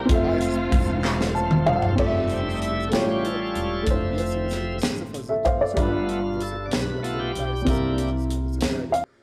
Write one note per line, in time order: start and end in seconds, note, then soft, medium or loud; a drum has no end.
0.00 0.11 C3 medium
0.00 0.05 C4 medium
0.00 0.11 G4 medium
0.00 0.12 A#4 medium
0.00 0.11 E5 medium
0.05 0.68 F1 medium
0.05 1.93 C4 medium
0.05 1.94 F4 medium
0.05 1.31 F4 medium
0.05 kick loud
0.05 closed hi-hat medium
0.10 1.95 F3 medium
0.10 1.95 A3 medium
0.10 1.32 A3 medium
0.10 1.95 C4 medium
0.10 1.32 C4 medium
0.10 1.95 F4 medium
0.10 1.95 A4 medium
0.14 1.97 E5 medium
0.41 closed hi-hat soft
0.72 1.95 E1 medium
0.72 kick medium
0.72 closed hi-hat medium
1.04 snare medium
1.04 clap medium
1.21 snare medium
1.35 1.64 A5 medium
1.51 mid tom medium
1.66 1.96 F5 medium
1.66 mid tom medium
1.82 floor tom medium
1.95 2.89 F1 medium
1.95 2.89 G3 soft
1.95 2.89 A3 soft
1.95 2.92 C4 medium
1.95 2.90 F4 medium
1.95 2.93 A4 medium
1.95 2.05 D5 medium
1.95 2.89 E5 soft
1.95 kick medium
1.95 crash medium
2.06 2.97 E5 medium
2.30 2.56 C4 medium
2.30 closed hi-hat soft
2.54 2.61 D#4 medium
2.62 2.88 E4 medium
2.62 closed hi-hat soft
2.87 3.81 A3 medium
2.87 2.93 A4 medium
2.91 3.52 A1 medium
2.91 3.83 A2 medium
2.91 3.84 G3 soft
2.91 3.85 C#4 soft
2.91 3.87 F4 soft
2.91 3.85 F4 soft
2.91 3.88 G4 soft
2.91 3.88 C#5 medium
2.91 snare medium
2.91 closed hi-hat medium
2.96 3.27 G4 medium
3.25 3.40 A4 medium
3.25 closed hi-hat soft
3.42 4.32 A4 medium
3.55 3.85 E1 medium
3.55 closed hi-hat soft
3.83 5.71 A3 medium
3.83 5.72 D4 soft
3.83 closed hi-hat medium
3.87 4.78 F1 medium
3.87 4.79 F3 soft
3.87 4.79 C4 soft
3.87 3.94 E4 soft
3.87 4.82 C5 medium
3.87 4.79 E5 medium
3.87 kick medium
3.94 5.77 F4 soft
4.18 closed hi-hat soft
4.51 snare soft
4.51 closed hi-hat soft
4.82 5.42 A1 medium
4.82 snare medium
4.82 closed hi-hat medium
5.14 closed hi-hat soft
5.29 5.45 A4 soft
5.29 5.44 E5 medium
5.45 5.75 F#1 medium
5.45 5.61 C5 medium
5.45 5.60 F5 medium
5.45 kick medium
5.45 closed hi-hat soft
5.61 5.92 A4 soft
5.61 5.91 D5 medium
5.74 6.68 G1 medium
5.74 6.68 G2 medium
5.74 7.60 G3 medium
5.74 7.63 D4 medium
5.74 kick medium
5.74 closed hi-hat medium
5.78 6.20 A3 soft
5.78 6.20 B3 soft
5.78 7.64 F4 medium
5.78 6.10 F4 medium
5.78 7.65 B4 medium
6.09 6.43 F4 medium
6.09 closed hi-hat soft
6.40 6.67 A4 medium
6.40 closed hi-hat soft
6.66 6.72 D5 medium
6.71 7.32 B1 medium
6.71 7.01 B4 medium
6.71 snare medium
6.71 closed hi-hat medium
7.03 7.32 A3 soft
7.03 7.32 B3 soft
7.03 7.32 F4 soft
7.03 7.20 A4 medium
7.03 closed hi-hat soft
7.19 8.10 G4 medium
7.35 7.65 B1 medium
7.35 closed hi-hat soft
7.62 8.57 C3 medium
7.62 9.04 G3 medium
7.62 9.04 C4 soft
7.67 8.58 C2 medium
7.67 8.09 A#3 soft
7.67 8.10 D4 soft
7.67 9.04 E4 medium
7.67 8.10 E4 medium
7.67 9.04 A#4 medium
7.67 kick medium
7.67 closed hi-hat medium
7.98 closed hi-hat soft
8.30 closed hi-hat soft
8.61 9.04 E2 medium
8.61 snare medium
8.61 closed hi-hat medium
8.92 9.04 F5 medium
8.92 closed hi-hat soft